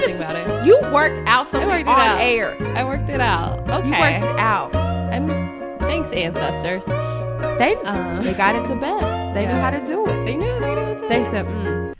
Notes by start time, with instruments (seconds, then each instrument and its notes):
Already playing: ukulele D#4 F#4 G#4 C#5, resonator guitar played with a steel bar F#4 C#5
0.29 resonator guitar played with a steel bar F#4 D#5
0.45 upright bass G#1, ukulele D#4 F#4 G#4 C5
0.49 resonator guitar played with a steel bar G#4 F5
0.80 upright bass D#2, ukulele D#4 F#4 C5, resonator guitar played with a steel bar F#4 D#5
1.00 ukulele D#4 F#4 G#4 C5, resonator guitar played with a steel bar D#4 C5
1.33 ukulele D#4 F#4 C5
1.53 upright bass C#2, ukulele C#4 F4 G#4 C5, resonator guitar played with a steel bar C#4 A#4
1.87 ukulele C#4 F4 C5, resonator guitar played with a steel bar D#4 C5
2.06 ukulele C#4 F4 G#4 C5, resonator guitar played with a steel bar F4 C#5
2.43 resonator guitar played with a steel bar F4 C#5
2.60 upright bass G#1, ukulele C#4 F4 G#4 C5
2.64 resonator guitar played with a steel bar F4 C5
2.93 upright bass G#1, ukulele C#4 F4 C5
3.13 upright bass G#1, ukulele C#4 F4 G#4 C5
3.24 resonator guitar played with a steel bar A#4
3.46 upright bass A#1, ukulele C#4 F4 C5
3.66 upright bass A#1, ukulele C#4 F4 A#4 C#5, resonator guitar played with a steel bar F4 C#5
4.00 upright bass A#1, ukulele C#4 F4 C#5
4.20 ukulele C#4 F4 A#4 C#5, resonator guitar played with a steel bar A#4 D#5
4.73 upright bass F2, ukulele C#4 F4 A#4 C#5, resonator guitar played with a steel bar A#4 F5
5.07 ukulele C#4 F4 C#5
5.27 ukulele C#4 F4 A#4 C#5, resonator guitar played with a steel bar F4 C#5
5.60 ukulele C#4 F4 C#5
5.80 upright bass D#2, ukulele D#4 F#4 A#4 C#5, resonator guitar played with a steel bar F#4 D#5
6.14 upright bass D#2, ukulele D#4 F#4 C#5
6.34 ukulele D#4 F#4 A#4 C#5, resonator guitar played with a steel bar A#4 F5
6.79 resonator guitar played with a steel bar D#5
6.86 upright bass A#1, ukulele D#4 F#4 A#4 C#5, resonator guitar played with a steel bar F#4 D#5
7.20 ukulele D#4 F#4 C#5
7.39 ukulele D#4 F#4 A#4 C#5, resonator guitar played with a steel bar F#4
7.43 resonator guitar played with a steel bar C#5
7.73 ukulele D#4 F#4 C#5
7.93 upright bass F2, ukulele C4 F4 A#4 C5, resonator guitar played with a steel bar F4 C5
8.26 upright bass F2, ukulele C4 F4 C5
8.45 ukulele C4 F4 A#4 C5, resonator guitar played with a steel bar D#5
8.49 resonator guitar played with a steel bar A#4
8.91 resonator guitar played with a steel bar C#5
8.99 upright bass F2, ukulele C4 F4 A4 C5, resonator guitar played with a steel bar A4 F5
9.33 ukulele C4 F4 C5
9.46 resonator guitar played with a steel bar D#5
9.52 ukulele C4 F4 A4 C5, resonator guitar played with a steel bar F4 C5
9.85 ukulele C4 F4 C5
10.05 upright bass A#1, ukulele C#4 F4 G#4 A#4, resonator guitar played with a steel bar F4 C#5
10.39 upright bass A#1, ukulele C#4 F4 A#4
10.59 ukulele C#4 F4 G#4 A#4, resonator guitar played with a steel bar G#4
10.63 resonator guitar played with a steel bar D#5
11.12 upright bass F2, ukulele C#4 F4 G#4 A#4, resonator guitar played with a steel bar F4 C#5
11.46 ukulele C#4 F4 A#4
11.65 ukulele C#4 F4 G#4 A#4